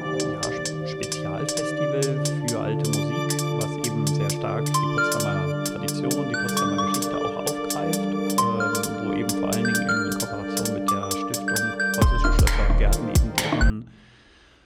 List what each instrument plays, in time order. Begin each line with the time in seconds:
Already playing: ambient pad D#3 D#4 G4 C5 F5, synth texture D5, downlifter
0.20 closed hi-hat
0.43 closed hi-hat
0.65 closed hi-hat
1.03 closed hi-hat
1.11 ambient pad D3, closed hi-hat
1.20 ambient pad D4
1.30 ambient pad F4
1.49 ambient pad A4, closed hi-hat
1.56 ambient pad A5, closed hi-hat
2.03 closed hi-hat
2.25 closed hi-hat
2.48 closed hi-hat
2.85 closed hi-hat
2.93 closed hi-hat
3.30 closed hi-hat
3.39 closed hi-hat
3.61 closed hi-hat
3.84 closed hi-hat
4.07 closed hi-hat
4.30 closed hi-hat
4.66 closed hi-hat
4.73 ambient pad G3, synth bell C6, closed hi-hat
4.87 ambient pad F5
4.98 synth bell F6
5.12 closed hi-hat
5.20 closed hi-hat
5.31 ambient pad A#4
5.66 closed hi-hat
5.88 closed hi-hat
6.11 closed hi-hat
6.34 synth bell G6
6.49 closed hi-hat
6.57 synth bell D6, closed hi-hat
6.78 synth bell D6
6.94 closed hi-hat
7.02 closed hi-hat
7.47 closed hi-hat
7.70 closed hi-hat
7.93 closed hi-hat
8.30 closed hi-hat
8.38 synth bell C6, closed hi-hat
8.60 synth bell F6
8.75 closed hi-hat
8.83 closed hi-hat
9.29 closed hi-hat
9.53 closed hi-hat
9.65 synth bell G6
9.74 synth bell G6, closed hi-hat
9.89 synth bell F6
9.97 synth bell F6
10.12 closed hi-hat
10.20 closed hi-hat
10.57 closed hi-hat
10.65 closed hi-hat
10.88 synth bell D6, closed hi-hat
11.03 synth bell D6
11.11 closed hi-hat
11.34 closed hi-hat
11.48 synth bell G6
11.55 synth bell G6, closed hi-hat
11.80 synth bell G6
11.94 closed hi-hat
12.02 sub bass D#1, ambient pad D#3, synth bell C6, kick, closed hi-hat
12.11 ambient pad D#4 C5
12.18 ambient pad F4
12.24 synth bell F6, cross-stick
12.39 kick, closed hi-hat
12.47 finger snap, closed hi-hat
12.63 ambient pad G5
12.70 cross-stick
12.93 closed hi-hat
13.15 kick, closed hi-hat
13.38 finger snap, closed hi-hat
13.52 cross-stick
13.61 sub bass G1, synth bell G6